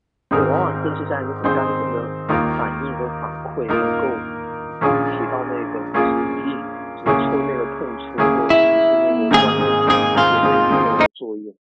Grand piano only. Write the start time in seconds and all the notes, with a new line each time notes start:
0.31 G#1 G#2 C4 D#4 G#4 A#4
1.44 C4 D#4 G#4 C5
2.29 D#2 D#3 A#3 D#4 F4 A#4
3.68 A#3 D#4 F4 A#4
4.81 A#1 A#2 A#3 C#4 F4 G#4
5.94 A#3 C#4 F4 G#4
7.06 C#2 C#3 A#3 C#4 E4 G#4
8.18 A#3 C#4 E4 G#4
9.31 G#1 G#2 A#3 C4 D#4 G#4
9.58 A#3 C4 D#4 G#4
9.87 A#3 C4 D#4 G#4
10.14 A#3 C4 D#4 G#4
10.42 A#3 C4 D#4 G#4
10.70 A#3 C4 D#4 G#4
10.98 A#3 C4 D#4 A#4